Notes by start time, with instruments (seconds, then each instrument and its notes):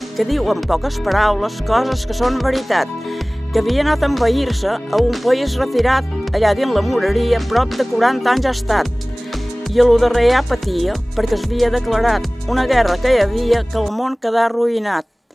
Already playing: string section B2 D#3 G#3 D#4
0.31 fm bass G#1, marimba D#4 B4
0.47 marimba B3 D#4 G#4
0.63 fm bass E1, string section B2 E3 E4, kick
0.95 marimba B3 E4 G#4
1.12 fm bass E1, kick
1.60 fm bass G#1, marimba E4 G#4 D#5
1.76 marimba B3 E4 G#4 C#5
1.92 fm bass E1, kick
2.08 marimba E5
2.24 marimba E4 G#4, snare
2.40 fm bass G#1, marimba B3 E4 G#4 E5, kick
2.56 marimba G#5, snare
2.88 marimba E4 G#4 B5
3.05 marimba B3 E4 G#4
3.21 fm bass C#2, string section C#3 E3, kick
3.53 marimba C#4 E4 G#4
3.69 fm bass B1, kick
4.18 fm bass C#2, snare
4.34 marimba C#4 E4 G#4
4.50 kick
4.82 marimba E4 G#4
4.98 marimba C#4 E4 G#4, kick
5.14 snare
5.46 fm bass C#2, marimba E4 G#4
5.63 marimba C#4 E4 G#4
5.79 fm bass D#2, string section D#3 G3 A#3 G4, kick
6.11 marimba A#3 D#4 G4
6.27 fm bass D#2, kick
6.76 fm bass E2, marimba D#4 G4
6.92 marimba A#3 D#4 G4
7.08 fm bass C#2
7.40 marimba D#4 G4, snare
7.56 fm bass D#2, marimba A#3 D#4 G4, kick, cross-stick
7.73 snare
8.05 marimba D#4 G4
8.21 marimba A#3 D#4 G4
8.37 fm bass G#1, string section D#3 G#3 B3 D#4, kick, closed hi-hat, maracas
8.54 maracas
8.69 marimba B3 D#4 G#4, maracas
8.85 fm bass G1, kick, maracas
9.01 closed hi-hat, maracas
9.17 maracas
9.33 fm bass G#1, marimba B3 D#4 G#4, snare, maracas
9.50 maracas
9.66 fm bass G#1, kick, closed hi-hat, maracas
9.82 maracas
9.98 marimba B3 D#4 B4, maracas
10.14 fm bass A#1, cross-stick, maracas
10.30 snare, closed hi-hat, maracas
10.46 maracas
10.62 fm bass G#1, marimba B3 D#4 G#4, kick, maracas
10.79 maracas
10.95 fm bass E1, string section B2 G#3 E4, kick, closed hi-hat, maracas
11.12 maracas
11.27 marimba B3 E4 G#4, high timbale, maracas
11.44 fm bass E1, kick, maracas
11.60 closed hi-hat, maracas
11.76 maracas
11.92 fm bass E1, marimba B3 E4 G#4, maracas
12.08 maracas
12.24 fm bass G#1, kick, closed hi-hat, maracas
12.41 maracas
12.57 marimba B3 E4 G#4 D#5, maracas
12.73 fm bass E1, cross-stick, maracas
12.89 marimba E5, snare, closed hi-hat, maracas
13.05 maracas
13.21 fm bass E1, marimba B3 E4 G#4 G#5, kick, maracas
13.37 maracas
13.53 fm bass C#2, string section C#3, kick, closed hi-hat, maracas
13.70 maracas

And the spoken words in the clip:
que diu en poques paraules coses que són veritat, que havia anat a envair-se a un país retirat allà dins la moreria, prop de 40 anys ha estat. I a lo darrer ja patia, perquè es havia declarat una guerra que hi havia que el món quedà arruïnat